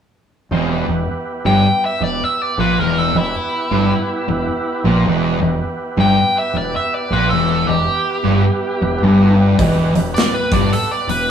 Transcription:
0.51 E1 E2 C4 F4 G#4 C5
0.69 B3 E4 G4 B4
0.88 E1 E2
1.45 G1 G2 G5
1.85 E5
2.00 E1 E2 D5
2.24 E5
2.42 D5
2.58 A#1 A#2 B4
2.79 E1 E2 B3 E4 G4 A#4 B4
2.98 A4
3.15 E1 E2 E4
3.71 G1 G2
4.28 E1 E2
4.84 A#1 A#2
5.06 E1 E2 B3 E4 G4 B4
5.41 E1 E2
5.97 G1 G2 G5
6.38 E5
6.53 E1 E2
6.57 D5
6.76 E5
6.94 D5
7.10 A#1 A#2 B4
7.30 E1 E2 B3 E4 A4 B4
7.34 G4
7.50 A4
7.67 E1 E2 G4
8.24 G1 G2
8.81 E1 E2
9.02 G1 G2
9.58 E1 E2 B3 E4 G4 B4, kick, open hi-hat
9.95 E1 E2, open hi-hat
10.14 D5, snare, open hi-hat
10.34 B4
10.51 G1 G2 D5, kick, open hi-hat
10.73 A4, open hi-hat
10.91 D5
11.07 E1 E2 B4, open hi-hat

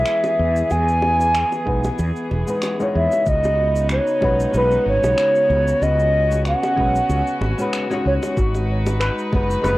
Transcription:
Already playing: E3 G#3 B3 E4 G#4 B4 E5
0.06 finger snap, shaker
0.24 high bongo, shaker
0.39 E2
0.56 shaker
0.70 E2 G#5, high bongo, shaker
0.88 shaker
1.02 high bongo
1.21 shaker
1.35 finger snap, shaker
1.52 high bongo, shaker
1.65 B1 G#3 B3 D#4 B4, kick
1.84 high bongo, shaker
1.99 E2, shaker
2.16 shaker
2.31 E1, high bongo
2.47 G#3 B3 D#4 B4, shaker
2.62 finger snap, high bongo, shaker
2.79 G#3 B3 D#4 E4 C#5, shaker
2.95 E2 E5
3.12 high bongo, shaker
3.26 C#2 C#3 D#4 F#4 D#5, kick, shaker
3.44 high bongo, shaker
3.76 shaker
3.89 C#5, finger snap, high bongo, shaker
4.07 shaker
4.20 B1 G#3 C#4 D#4 F#4 B4, kick, high bongo
4.40 shaker
4.51 B1 G#3 C#4 D#4, shaker
4.56 F#4 B4
4.71 high bongo, shaker
4.86 G#1 C#5
5.03 B1, high bongo, shaker
5.18 finger snap, shaker
5.35 shaker
5.50 C#2, high bongo
5.68 shaker
5.81 C#2 C#4 D#5, high bongo, shaker
5.99 shaker
6.31 high bongo, shaker
6.45 F#5, finger snap, shaker
6.63 high bongo, shaker
6.76 B1 G#3 C#4 D#4 F#4 B4, kick
6.95 shaker
7.09 C#2, high bongo, shaker
7.27 shaker
7.41 G#1, high bongo
7.58 G#3 C#4 D#4 F#4 B4, shaker
7.73 finger snap, shaker
7.90 G#3 C#4 D#4 F#4 C#5, high bongo, shaker
8.05 C#2 C#5
8.23 high bongo, shaker
8.37 G#1 G#3 D#4 F#4 B4, kick, shaker
8.55 high bongo, shaker
8.86 high bongo, shaker
9.00 B4, finger snap, shaker
9.19 shaker
9.32 F#1 G#3 B3 D#4 F#4 B4, kick, high bongo
9.51 shaker
9.62 F#1 G#3 B3 D#4 B4, high bongo, shaker
9.66 F#4 B4

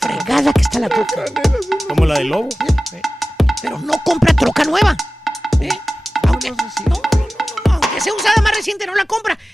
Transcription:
0.02 closed hi-hat, low woodblock
0.06 low woodblock
0.08 low woodblock
0.12 low woodblock
0.14 low woodblock
0.17 closed hi-hat, low woodblock
0.20 low woodblock
0.38 closed hi-hat
0.47 low woodblock
0.56 kick
0.65 low woodblock
0.73 closed hi-hat
0.91 low woodblock
0.94 low woodblock
0.96 low woodblock
0.98 low woodblock
1.01 low woodblock
1.03 low woodblock
1.05 low woodblock
1.07 closed hi-hat, low woodblock
1.09 low woodblock
1.27 closed hi-hat
1.36 low woodblock
1.44 kick, closed hi-hat, low woodblock
1.62 closed hi-hat
1.72 low woodblock
1.80 closed hi-hat
1.90 low woodblock
1.98 kick
2.15 closed hi-hat, low woodblock
2.33 low woodblock
2.51 closed hi-hat
2.61 low woodblock
2.69 kick, closed hi-hat
2.78 low woodblock
2.86 closed hi-hat
3.04 closed hi-hat, low woodblock
3.22 closed hi-hat, low woodblock
3.40 kick
3.49 low woodblock
3.57 closed hi-hat
3.67 low woodblock
3.93 closed hi-hat, low woodblock
4.11 closed hi-hat, low woodblock
4.28 kick, closed hi-hat
4.38 low woodblock
4.46 closed hi-hat
4.56 low woodblock
4.64 closed hi-hat
4.82 kick, low woodblock
4.99 closed hi-hat, low woodblock
5.27 low woodblock
5.35 closed hi-hat
5.44 low woodblock
5.53 kick, closed hi-hat
5.70 closed hi-hat, low woodblock
5.88 closed hi-hat, low woodblock
6.06 closed hi-hat
6.16 low woodblock
6.24 kick
6.33 low woodblock
6.41 closed hi-hat
6.59 closed hi-hat, low woodblock
6.77 closed hi-hat, low woodblock
6.86 kick
6.95 closed hi-hat
7.04 low woodblock
7.12 kick, closed hi-hat, low woodblock
7.30 closed hi-hat
7.40 low woodblock
7.48 closed hi-hat
7.57 low woodblock
7.66 kick
7.83 clap, closed hi-hat, low woodblock
8.01 low woodblock
8.19 closed hi-hat
8.28 low woodblock
8.36 kick, closed hi-hat
8.46 low woodblock
8.54 closed hi-hat

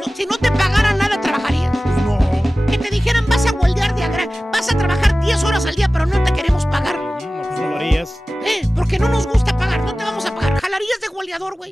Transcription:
0.06 snare
0.30 snare
0.41 G1 D4 G4 B4, snare
0.54 snare
0.66 B3
0.77 G3, kick, snare
0.90 snare
1.02 snare
1.13 A3 D4 G4 B4
1.26 snare
1.38 snare
1.49 E1 B3, snare
1.73 snare
1.84 F#1 D4 G#4 B4, snare
1.97 snare
2.08 G#1
2.19 E1, kick, snare
2.33 snare
2.45 snare
2.56 G#1 D4 G#4 B4
2.68 snare
2.80 snare
2.91 A1, crash
3.13 closed hi-hat
3.27 B1 C#4 E4 A4, closed hi-hat
3.53 C#4
3.62 A1 B3, kick, cross-stick, closed hi-hat
3.86 closed hi-hat
3.98 C#4 E4 A4, closed hi-hat
4.21 A3, closed hi-hat
4.34 closed hi-hat
4.57 muted clean electric guitar stroke, closed hi-hat
4.70 F#1 C#4 E4 A4, closed hi-hat
4.93 closed hi-hat
5.05 C#2 E4, kick, cross-stick, closed hi-hat
5.29 closed hi-hat
5.41 C#4 E4 A4, closed hi-hat
5.77 B1, closed hi-hat
5.99 closed hi-hat
6.13 B1 D4 F#4 B4, closed hi-hat
6.36 E4, closed hi-hat
6.48 F#1 D4, kick, cross-stick, closed hi-hat
6.73 closed hi-hat
6.85 D4 F#4 B4, closed hi-hat
7.20 F#4, closed hi-hat
7.43 muted clean electric guitar stroke, closed hi-hat
7.56 D4 F#4 B4, closed hi-hat
7.79 closed hi-hat
7.91 kick, cross-stick, closed hi-hat
8.15 closed hi-hat
8.27 D4 F#4 B4, cross-stick, closed hi-hat
8.63 A1, closed hi-hat
8.85 closed hi-hat
8.99 B1 C#4 E4 A4, closed hi-hat
9.25 C#4
9.34 A1 B3, kick, cross-stick, closed hi-hat
9.58 closed hi-hat
9.70 C#4 E4 A4, closed hi-hat
9.96 A3
10.05 closed hi-hat
10.29 muted clean electric guitar stroke, closed hi-hat
10.41 F#1 C#4 E4 A4, closed hi-hat

